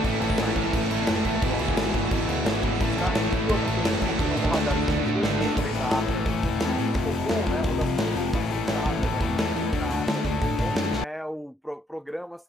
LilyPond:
<<
  \new Staff \with { instrumentName = "Distorted electric guitar" } { \clef bass \time 4/4 \key d \lydian \tempo 4 = 174 <a, e a>8 <a, e a>8 <a, e a>8 <a, e a>8 <a, e a>8 <a, e a>8 <a, e a>8 <a, e a>8 | <e, b, e>8 <e, b, e>8 <e, b, e>8 <e, b, e>8 <e, b, e>8 <e, b, e>8 <e, b, e>8 <e, b, e>8 | <a, e a>8 <a, e a>8 <a, e a>8 <a, e a>8 <a, e a>8 <a, e a>8 <a, e a>8 <a, e a>8 | <d a d'>8 <d a d'>8 <d a d'>8 <d a d'>8 <d a d'>8 <d a d'>8 <d a d'>8 <d a d'>8 |
<a, e a>8 <a, e a>8 <a, e a>8 <a, e a>8 <a, e a>8 <a, e a>8 <a, e a>8 <a, e a>8 | <f, c f>8 <f, c f>8 <f, c f>8 <f, c f>8 <f, c f>8 <f, c f>8 <f, c f>8 <f, c f>8 | <a, e a>8 <a, e a>8 <a, e a>8 <a, e a>8 <a, e a>8 <a, e a>8 <a, e a>8 <a, e a>8 | <d a d'>8 <d a d'>8 <d a d'>8 <d a d'>8 <d a d'>8 <d a d'>8 <d a d'>8 <d a d'>8 | }
  \new Staff \with { instrumentName = "Distorted electric guitar" } { \clef bass \time 4/4 \key d \lydian <a, e a>8 <a, e a>8 <a, e a>8 <a, e a>8 <a, e a>8 <a, e a>8 <a, e a>8 <a, e a>8 | <e, b, e>8 <e, b, e>8 <e, b, e>8 <e, b, e>8 <e, b, e>8 <e, b, e>8 <e, b, e>8 <e, b, e>8 | <a, e a>8 <a, e a>8 <a, e a>8 <a, e a>8 <a, e a>8 <a, e a>8 <a, e a>8 <a, e a>8 | <d a d'>8 <d a d'>8 <d a d'>8 <d a d'>8 <d a d'>8 <d a d'>8 <d a d'>8 <d a d'>8 |
r1 | r1 | r1 | r1 | }
  \new Staff \with { instrumentName = "Picked electric bass" } { \clef bass \time 4/4 \key d \lydian a,,8 a,,8 a,,8 a,,8 a,,8 a,,8 fis,,8 a,,8 | gis,,8 d,8 gis,,8 gis,,8 gis,,8 d,8 gis,,4 | a,,8 a,,8 a,,8 a,,8 a,,8 a,,8 fis,,8 a,,8 | d,8 a,8 d,8 d,8 d,8 a,8 gis,,4 |
a,,4 a,,8 a,,8 a,,8 e,,8 e,8 a,8 | f,,4 f,8 f,,8 c,8 c,8 a,,8 f,,8 | a,,4 a,,8 a,,8 a,,8 e,,8 e,8 e,8 | d,4 d8 d,8 a,8 a,8 fis,8 b,,8 | }
  \new DrumStaff \with { instrumentName = "Drums" } \drummode { \time 4/4 <cymc bd>8 cymc16 bd16 <cymc sn>8 <cymc bd>8 <cymc bd>8 cymc8 <cymc sn>8 <cymc bd>8 | <cymc bd>8 cymc16 bd16 <cymc sn>8 <cymc bd>8 <cymc bd>8 cymc8 <cymc sn>8 <cymc bd>8 | <cymc bd>8 cymc16 bd16 <cymc sn>8 <cymc bd>8 <cymc bd>8 cymc8 <cymc sn>8 <cymc bd>8 | <cymc bd>8 cymc16 bd16 <cymc sn>8 <cymc bd>8 <bd sn>4 sn8 sn8 |
<cymc bd>8 hho8 <hho sn>8 <hho bd>8 <hho bd>8 <hho bd>8 <hho sn>8 hho8 | <hho bd>8 hho8 <hho sn>8 <hho bd>8 <hho bd>8 <hho bd>8 <hho sn>8 hho8 | <hho bd>8 hho8 <hho sn>8 <hho bd>8 <hho bd>8 <hho bd>8 <hho sn>8 hho8 | <hho bd>8 hho8 <hho sn>8 <hho bd>8 <hho bd>8 <hho bd>8 <hho sn>8 sn8 | }
>>